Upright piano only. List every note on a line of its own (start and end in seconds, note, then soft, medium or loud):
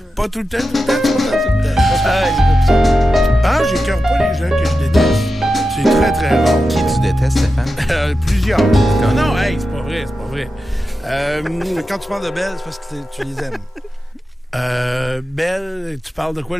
0.89 1.35 C5 medium
1.32 1.75 D#5 medium
1.77 2.20 G5 loud
2.23 2.37 G#5 medium
2.38 2.66 G5 medium
2.68 3.26 A3 medium
2.68 3.26 C4 medium
2.68 3.26 D#4 medium
2.68 3.27 G4 medium
2.68 3.15 F5 medium
3.14 3.60 D#5 loud
3.60 4.06 C#5 loud
4.04 4.19 F5 medium
4.20 4.27 D#5 medium
4.51 4.92 C#5 medium
4.94 5.08 G3 medium
4.94 5.09 A#3 medium
4.94 5.09 C4 medium
4.94 5.09 D#4 medium
4.94 5.42 D#5 medium
5.42 5.87 G5 medium
5.84 5.98 G3 medium
5.84 5.99 A#3 medium
5.84 5.99 C4 medium
5.84 5.99 D#4 medium
5.84 6.02 G#5 medium
6.01 6.32 G5 medium
6.30 6.88 G3 medium
6.30 6.89 A#3 medium
6.30 6.88 C4 medium
6.30 6.89 D#4 medium
6.30 6.46 F5 medium
6.46 6.53 D#5 medium
6.76 8.23 G#5 medium
8.57 8.70 G#2 medium
8.57 8.71 G3 medium
8.57 8.72 A#3 medium
8.57 8.72 C4 medium
8.57 8.72 D#4 medium
8.72 11.75 G#2 medium
8.72 11.76 G3 medium
8.72 11.77 A#3 medium
8.72 11.77 C4 medium
8.72 11.74 G#5 medium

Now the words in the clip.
Pas tout le temps, tout le temps, Tout le temps, tout le temps. Je pense qu'on Euh, fait des exceptions. Ah, j'écœure pas les gens que je déteste. C'est très, très rare. Qui tu détestes, Stéphane? Euh, plusieurs. Non, non, hey, c'est pas vrai, c'est pas vrai. Euh, Quand tu parles de Belle, c'est parce que tu les aimes. euh, Belle, tu parles de quoi?